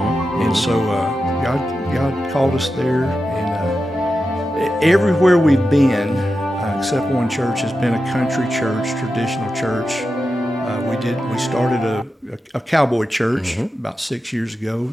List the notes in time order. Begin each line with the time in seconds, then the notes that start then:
0.03 E2 C4 G4 C5 G5
0.19 B5 C#6
0.33 C4 G4 C5
0.49 A5
0.62 E2 C4 G4 C5 G5
0.92 C4 G4 C5
1.22 F2 C4 F4 A4
1.52 C4 F4 A4
1.82 F2 C4 F4 A4
2.11 C4 F4 A4
2.42 F2 A3 D4 A4
2.64 B4
2.72 A3 D4 A4
2.83 C5
3.01 F2 A3 D4 A4 E5
3.05 D5
3.23 E5
3.31 A3 D4 A4
3.42 F5
3.61 F2 A3 D4 A4 C5
3.77 D5
3.92 A3 D4 A4 E5
4.22 F2 A3 D4 A4 F5
4.38 D5
4.53 A3 D4 A4
4.70 C5
4.83 G2 D4 G4 C5
5.13 D4 G4
5.44 G2 D4 G4 B4
5.76 D4 G4
6.07 G2 D4 G4
6.36 D4 G4 A5
6.53 G5
6.66 G2 D4 G4 F5
6.97 D4 G4 E5
7.14 F5
7.24 C4 E4 G4 A5
7.28 C3 C4 E4 G4
7.32 G5
7.58 E5
7.74 F5
7.88 G5
8.19 E5
8.33 F5
8.47 E5
8.64 D5
8.78 E5
9.08 F5
9.23 G5
9.54 E5
9.63 D4 F4 G4
9.68 B2 D4 F4 D5
9.99 B4
10.15 C5
10.28 D5
10.58 E5
10.74 D5
10.83 C4 E4 G4
10.88 C3 C4 E4 C5
11.04 B4
11.18 B5
11.35 A5
11.49 G5
11.79 F5
11.95 G5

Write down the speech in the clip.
And so uh, God God called us there, and uh, everywhere we've been, uh, except one church, has been a country church, traditional church. Uh, we did we started a, a, a cowboy church about six years ago.